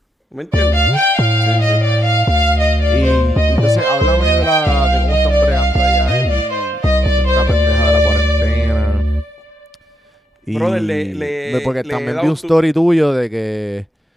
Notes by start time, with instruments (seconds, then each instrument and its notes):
0.54 808-style bass D2, violin section D5
0.76 violin section F5
0.86 808-style bass D3
0.97 violin section G5
1.19 808-style bass A2, violin section F5
1.62 violin section D#5
1.84 violin section D5
2.06 violin section F5
2.27 808-style bass D2, violin section F5
2.60 violin section D#5
2.82 violin section D5
3.04 violin section C5
3.36 808-style bass D2, violin section D#5
3.58 808-style bass A2, violin section D5
3.79 violin section C5
4.01 808-style bass C2, violin section C5
4.23 808-style bass D#2, violin section D#5
4.45 violin section G5
4.67 808-style bass C2, violin section F5
5.10 violin section D#5
5.32 violin section D5
5.54 violin section F5
5.75 808-style bass C2, violin section F5
6.08 808-style bass C3, violin section D#5
6.24 808-style bass C2
6.30 violin section D5
6.51 violin section C5
6.84 808-style bass C2, violin section D#5
7.06 808-style bass C2, violin section D5
7.28 violin section C5
7.49 808-style bass D2, violin section D5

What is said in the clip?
¿Me entiendes? Sí, sí. Y, entonces, háblame de la de cómo están bregando allá el toda esta pendeja de la cuarentena. Y le, porque también vi un story tuyo de que,